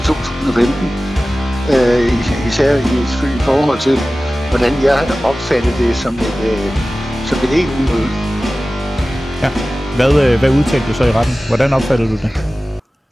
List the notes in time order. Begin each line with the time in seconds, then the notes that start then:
0.03 F1 F2 C3 F3, kick, open hi-hat
0.41 open hi-hat
0.59 G1 G2 D3 G3, snare, open hi-hat
0.97 open hi-hat
1.15 C2 C3 G3 C4, kick, open hi-hat
1.53 open hi-hat
1.71 F1 F2 C3 F3, snare, open hi-hat
2.06 D1 D2 A2 D3, kick, open hi-hat
2.27 A1 A2 E3 A3, kick, open hi-hat
2.65 open hi-hat
2.84 C2 C3 G3 C4, snare, open hi-hat
3.21 open hi-hat
3.38 D#2 D#3 A#3 D#4, kick, open hi-hat
3.76 open hi-hat
3.95 D2 D3 A3 D4, snare, open hi-hat
4.33 open hi-hat
4.50 G1 G2 D3 G3, kick, open hi-hat
4.89 open hi-hat
5.06 A#1 A#2 F3 A#3, snare, open hi-hat
5.45 open hi-hat
5.61 C2 C3 G3 C4, kick, open hi-hat
5.99 G1, muted distorted electric guitar stroke, open hi-hat
6.17 G1 G2 D3 G3, snare, open hi-hat
6.57 open hi-hat
6.73 D1 D2 A2 D3, kick, open hi-hat
7.13 open hi-hat
7.30 F1 F2 C3 F3, snare, open hi-hat
7.68 open hi-hat
7.86 G#1 G#2 D#3 G#3, kick, open hi-hat
8.24 open hi-hat
8.41 G1 G2 D3 G3, snare, open hi-hat
8.80 open hi-hat
8.98 F1 F2 C3 F3, kick, open hi-hat
9.36 open hi-hat
9.54 G1 G2 D3 G3, snare, open hi-hat
9.92 open hi-hat
10.09 C2 C3 G3 C4, kick, open hi-hat
10.47 open hi-hat
10.66 F1 F2 C3 F3, snare, open hi-hat
11.02 D1 D2 A2 D3, kick, open hi-hat
11.23 D1, kick, crash
11.78 F1, snare, open hi-hat
12.35 G#1, kick, open hi-hat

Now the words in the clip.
2015. Øh, især i, selvfølgelig i forhold til, hvordan jeg opfattede det som et, øh, som et EU-møde. Ja. Hvad, øh, hvad udtalte du så i retten? Hvordan opfattede du det?